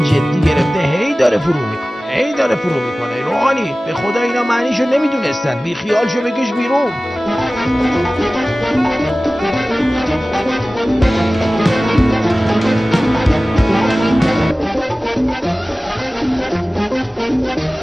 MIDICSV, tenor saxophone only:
0, 0, Header, 1, 2, 480
1, 0, Start_track
1, 0, Key_signature, 3, "major"
1, 0, Tempo, 641711
1, 557, Time_signature, 4, 2, 24, 8
1, 10855, End_track
2, 0, Start_track
2, 0, Title_t, "Tenor saxophone"
2, 0, Program_c, 0, 66
2, 0, Note_on_c, 0, 59, 96
2, 292, Note_off_c, 0, 59, 0
2, 338, Note_on_c, 0, 59, 93
2, 573, Note_on_c, 0, 61, 102
2, 584, Note_off_c, 0, 59, 0
2, 806, Note_off_c, 0, 61, 0
2, 819, Note_on_c, 0, 64, 98
2, 1049, Note_on_c, 0, 66, 109
2, 1060, Note_off_c, 0, 64, 0
2, 1508, Note_off_c, 0, 66, 0
2, 1513, Note_on_c, 0, 64, 90
2, 1751, Note_on_c, 0, 59, 103
2, 1762, Note_off_c, 0, 64, 0
2, 2479, Note_on_c, 0, 61, 100
2, 2490, Note_off_c, 0, 59, 0
2, 2720, Note_off_c, 0, 61, 0
2, 2724, Note_on_c, 0, 64, 91
2, 2965, Note_on_c, 0, 66, 105
2, 2976, Note_off_c, 0, 64, 0
2, 3204, Note_off_c, 0, 66, 0
2, 3209, Note_on_c, 0, 66, 112
2, 3439, Note_on_c, 0, 64, 103
2, 3450, Note_off_c, 0, 66, 0
2, 3693, Note_on_c, 0, 61, 97
2, 3704, Note_off_c, 0, 64, 0
2, 4210, Note_off_c, 0, 61, 0
2, 4409, Note_on_c, 0, 62, 109
2, 4651, Note_on_c, 0, 64, 95
2, 4662, Note_off_c, 0, 62, 0
2, 4837, Note_off_c, 0, 64, 0
2, 4837, Note_on_c, 0, 64, 80
2, 4878, Note_on_c, 0, 66, 104
2, 4889, Note_off_c, 0, 64, 0
2, 5123, Note_off_c, 0, 66, 0
2, 5131, Note_on_c, 0, 66, 105
2, 5360, Note_on_c, 0, 64, 93
2, 5371, Note_off_c, 0, 66, 0
2, 5598, Note_on_c, 0, 59, 99
2, 5609, Note_off_c, 0, 64, 0
2, 6306, Note_off_c, 0, 59, 0
2, 6310, Note_on_c, 0, 62, 99
2, 6541, Note_off_c, 0, 62, 0
2, 6560, Note_on_c, 0, 66, 99
2, 6786, Note_off_c, 0, 66, 0
2, 6791, Note_on_c, 0, 64, 88
2, 7026, Note_on_c, 0, 66, 103
2, 7037, Note_off_c, 0, 64, 0
2, 7263, Note_on_c, 0, 62, 89
2, 7275, Note_off_c, 0, 66, 0
2, 7498, Note_on_c, 0, 59, 84
2, 7510, Note_off_c, 0, 62, 0
2, 8029, Note_off_c, 0, 59, 0
2, 8238, Note_on_c, 0, 61, 91
2, 8467, Note_on_c, 0, 64, 92
2, 8479, Note_off_c, 0, 61, 0
2, 8706, Note_off_c, 0, 64, 0
2, 8710, Note_on_c, 0, 66, 95
2, 9197, Note_on_c, 0, 64, 90
2, 9208, Note_off_c, 0, 66, 0
2, 9426, Note_on_c, 0, 59, 94
2, 9437, Note_off_c, 0, 64, 0
2, 10146, Note_off_c, 0, 59, 0
2, 10150, Note_on_c, 0, 61, 97
2, 10374, Note_off_c, 0, 61, 0
2, 10386, Note_on_c, 0, 64, 93
2, 10611, Note_off_c, 0, 64, 0
2, 10619, Note_on_c, 0, 66, 103
2, 10855, Note_off_c, 0, 66, 0
2, 10855, End_track
0, 0, End_of_file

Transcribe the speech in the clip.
جدی گرفته هی داره فرو می‌کنه هی داره فرو می‌کنه. روحانی به خدا اینا معنیشو نمی‌دونستن. بی خیالشو بکش بیرون.